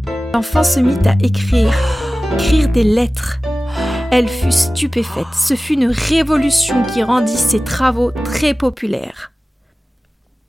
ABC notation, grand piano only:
X:1
M:3/4
L:1/16
Q:"Swing" 1/4=123
K:Cmix
V:1 name="Grand piano"
[EAce]4 [Fcdf]2 z6 | e _d c =B _B A G F E2 z2 | [K:C] z4 [Dd]2 [Ee]2 [Ee]2 [B,B]2- | [B,B]8- [B,B]2 z2 |
z4 [Ee]2 [Gg]2 [Gg]2 [Dd]2- | [Dd]8- [Dd]2 z2 |]
V:2 name="Grand piano"
z6 [F,G,CE]2 z4 | z6 [G,B,_DE]2 z4 | [K:C] z6 [G,B,D]2 z4 | [^G,B,DF]2 z8 z2 |
z6 [G,B,CD]2 z4 | [E,A,_B,D]2 z4 [E,A,B,D]2 z4 |]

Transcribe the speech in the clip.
L'enfant se mit à écrire, écrire des lettres. Elle fut stupéfaite. Ce fut une révolution qui rendit ses travaux très populaires.